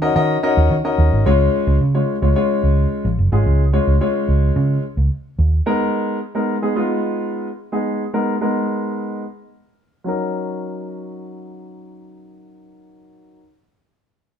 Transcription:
0.02 0.12 C#4 medium
0.02 0.12 D#4 medium
0.02 0.12 F#4 medium
0.02 0.12 A#4 medium
0.02 0.12 D#5 loud
0.15 0.37 D#3 loud
0.15 0.36 C#4 medium
0.15 0.36 D#4 medium
0.15 0.36 F#4 medium
0.15 0.36 A#4 medium
0.15 0.36 D#5 loud
0.43 0.73 C#4 loud
0.43 0.73 D#4 medium
0.43 0.73 F#4 medium
0.43 0.73 A#4 medium
0.43 0.73 D#5 loud
0.57 0.68 D#2 medium
0.71 0.81 D#3 loud
0.84 1.24 C#4 medium
0.84 1.26 D#4 medium
0.84 1.26 F#4 medium
0.84 1.26 A#4 medium
0.84 1.26 D#5 medium
0.98 1.09 D#2 loud
1.12 1.23 G#1 loud
1.26 1.47 C#2 loud
1.26 1.76 G#3 medium
1.26 1.76 C#4 medium
1.26 1.76 F4 medium
1.26 1.76 C#5 loud
1.67 1.78 C#2 loud
1.81 2.02 C#3 medium
1.94 2.15 G#3 medium
1.94 2.15 C#4 medium
1.94 2.15 F4 medium
1.94 2.15 C#5 medium
2.22 2.33 C#2 medium
2.22 2.32 G#3 medium
2.22 2.32 C#4 medium
2.22 2.32 F4 medium
2.22 2.32 C#5 medium
2.35 3.06 G#3 medium
2.35 3.06 C#4 medium
2.35 3.06 F4 medium
2.35 3.06 C#5 loud
2.63 2.85 C#2 medium
3.05 3.15 A#1 medium
3.19 3.29 F#1 medium
3.32 3.43 G#1 medium
3.32 3.62 G#3 medium
3.32 3.62 C#4 medium
3.32 3.62 F4 medium
3.32 3.62 G#4 medium
3.46 3.78 C#2 loud
3.73 3.93 G#3 medium
3.73 3.93 C#4 medium
3.73 3.93 F4 medium
3.73 3.94 C#5 medium
3.87 3.98 C#2 medium
4.01 4.81 G#3 medium
4.01 4.81 C#4 medium
4.01 4.81 F4 medium
4.01 4.81 C#5 loud
4.29 4.50 C#2 loud
4.56 4.77 C#3 loud
4.97 5.08 C#2 medium
5.39 5.60 D#2 medium
5.66 6.16 G#3 medium
5.66 6.16 B3 medium
5.66 6.16 D#4 medium
5.66 6.17 A#4 loud
6.35 6.55 G#3 medium
6.35 6.55 B3 medium
6.35 6.55 D#4 medium
6.35 6.55 A#4 medium
6.62 6.72 G#3 medium
6.62 6.72 B3 medium
6.62 6.72 D#4 medium
6.62 6.73 G#4 medium
6.76 7.46 G#3 medium
6.76 7.46 B3 medium
6.76 7.46 D#4 medium
6.76 7.47 F4 loud
7.72 8.02 G#3 medium
7.72 8.02 B3 medium
7.72 8.03 D#4 medium
7.72 8.03 G#4 medium
8.13 8.34 G#3 medium
8.13 8.34 B3 medium
8.13 8.34 D#4 medium
8.13 8.34 A#4 medium
8.41 9.22 G#3 medium
8.41 9.22 B3 medium
8.41 9.22 D#4 medium
8.41 9.22 A#4 medium
10.04 13.38 F#3 medium
10.04 13.39 C#4 medium
10.04 13.40 D#4 medium
10.08 13.42 A#4 medium

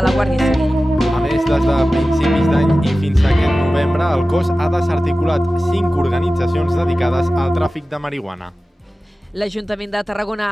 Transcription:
0.02 0.51 G1 medium
0.02 0.06 B3 medium
0.02 kick soft
0.07 0.54 C4 medium
0.07 snare medium
0.07 hi-hat pedal medium
0.07 ride medium
0.38 0.51 G3 medium
0.38 0.52 C4 medium
0.38 0.52 E4 medium
0.38 ride soft
0.53 0.97 C2 medium
0.53 1.01 D#4 medium
0.53 kick soft
0.53 ride medium
0.98 1.27 A#1 medium
0.98 1.27 F4 loud
0.98 kick soft
0.98 snare medium
0.98 hi-hat pedal soft
0.98 ride medium
1.29 1.37 A#1 soft
1.29 2.79 E4 loud
1.29 ride soft
1.45 1.90 C2 medium
1.45 kick soft
1.45 ride medium
1.61 snare soft
1.77 snare soft
1.92 2.36 D2 medium
1.92 kick soft
1.92 snare medium
1.92 hi-hat pedal medium
1.92 ride medium
2.23 2.81 G3 medium
2.23 2.81 A#3 medium
2.23 2.82 E4 medium
2.23 ride soft
2.38 2.82 E2 medium
2.38 mid tom soft
2.54 mid tom medium
2.70 mid tom medium
2.84 3.28 G2 medium
2.84 snare soft
2.84 hi-hat pedal medium
3.15 kick medium
3.15 crash medium
3.23 7.63 D#3 medium
3.30 7.66 F2 medium
3.30 7.66 F4 medium
3.30 kick medium
3.30 crash medium
3.37 7.77 A3 medium
3.48 7.88 D4 medium
3.63 cymbal swell soft

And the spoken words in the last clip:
la Guàrdia Civil. A més, des de principis d'any i fins a aquest novembre, el cos ha desarticulat cinc organitzacions dedicades al tràfic de marihuana. L'Ajuntament de Tarragona